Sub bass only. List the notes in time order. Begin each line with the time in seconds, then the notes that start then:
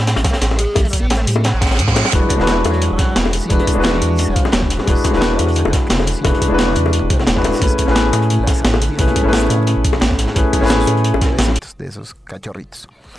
Already playing: A2
0.17 A1
0.42 A1
0.76 A1
1.02 A1
1.27 A2
1.54 A1
1.79 A2
2.13 E1
2.40 E1
2.65 E2
2.91 E1
3.16 E1
3.50 E1
3.77 E1
4.02 E2
4.28 E1
4.53 E1
4.87 E1
5.14 E1
5.39 E2
5.65 E1
5.90 E1
6.25 E1
6.51 E1
6.76 E2
7.02 E1
7.27 E1
7.62 A1
7.88 A1
8.13 A2
8.39 A1
8.64 A1
8.99 A1
9.25 A1
9.50 A2
9.77 A1
10.02 A1
10.36 A1
10.62 A1
10.87 A2
11.14 A1
11.39 A1